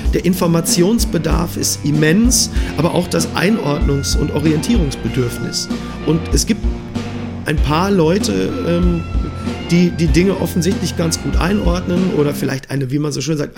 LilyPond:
<<
  \new Staff \with { instrumentName = "Lead electric guitar" } { \time 4/4 \key c \major \tempo 4 = 96 r1 | \key f \major r4. e''8 f''4 g''4 | f''4 d''4 r2 | r4. e''4. f''8 g''8 |
a''8 g''4 f''2 r8 | }
  \new Staff \with { instrumentName = "Tonewheel organ" } { \time 4/4 \key c \major r1 | \key f \major r1 | r1 | <f' a' c''>1 |
<a' c'' f''>1 | }
  \new Staff \with { instrumentName = "Overdriven electric guitar" } { \clef bass \time 4/4 \key c \major <c g>8 <c g>8 <c a>8 <c a>8 <c g>8 <c g>8 <c a>8 <c a>8 | \key f \major <f, c f>8 <f, c>8 <f, c>8 <f, c f>8 <f, c>8 <f, c>8 <f, c f>8 <bes, f bes>8 | <bes, f bes>8 <bes, f>8 <bes, f>8 <bes, f bes>8 <bes, f>8 <bes, f>8 <bes, f bes>8 <bes, f>8 | <f, c f>8 <f, c>8 <f, c>8 <f, c f>8 <f, c>8 <f, c>8 <f, c f>8 <f, c>8 |
<f, c f>8 <f, c>8 <f, c>8 <f, c f>8 <f, c>8 <f, c>8 <f, c f>8 <f, c>8 | }
  \new Staff \with { instrumentName = "Overdriven electric guitar" } { \clef bass \time 4/4 \key c \major <c g>8 <c g>8 <c a>8 <c a>8 <c g>8 <c g>8 <c a>8 <c a>8 | \key f \major <f, c f>8 <f, c>8 <f, c>8 <f, c f>8 <f, c>8 <f, c>8 <f, c f>8 <bes, d bes>8 | <bes, d bes>8 <bes, d>8 <bes, d>8 <bes, d bes>8 <bes, d>8 <bes, d>8 <bes, d bes>8 <bes, d>8 | <f, c f>8 <f, c>8 <f, c>8 <f, c f>8 <f, c>8 <f, c>8 <f, c f>8 <f, c>8 |
<f, c f>8 <f, c>8 <f, c>8 <f, c f>8 <f, c>8 <f, c>8 <f, c f>8 <f, c>8 | }
  \new Staff \with { instrumentName = "Picked electric bass" } { \clef bass \time 4/4 \key c \major c,16 c,16 bes,,16 c8 r16 g,8. g,16 g,8 r8 e,8 | \key f \major f,8 r16 f,8 f8. f,8 f,8. d,16 bes,,8~ | bes,,8 bes,8 bes,,8. f,16 r16 bes,8. g,,8 fis,,16 r16 | f,,8 r16 f,,8 f,8. f,,8 f,,8. d,16 r16 f,,16~ |
f,,16 r16 f,8 f,,8. c,16 r16 f,8. d,8 g,16 r16 | }
  \new DrumStaff \with { instrumentName = "Drums" } \drummode { \time 4/4 <hh bd>8 hh8 <hh sn>8 <hh bd>8 <hh bd>8 hh8 <hh sn>8 <hh bd>8 | <cymc bd>4 <hho sn>4 <hho bd>8 bd8 <hho sn>8 bd8 | hho4 <hho sn>4 <hho bd>8 <bd sn>8 <hho sn>4 | <hho bd>4 <hho sn>4 <hho bd>8 <bd sn>8 <hho sn>4 |
<hho bd>4 <hho sn>4 <hho bd>8 <bd sn>8 <hho sn>4 | }
>>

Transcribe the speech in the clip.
Der Informationsbedarf ist immens, aber auch das Einordnungs- und Orientierungsbedürfnis. Und es gibt ein paar Leute, ähm, die die Dinge offensichtlich ganz gut einordnen oder vielleicht eine, wie man so schön sagt,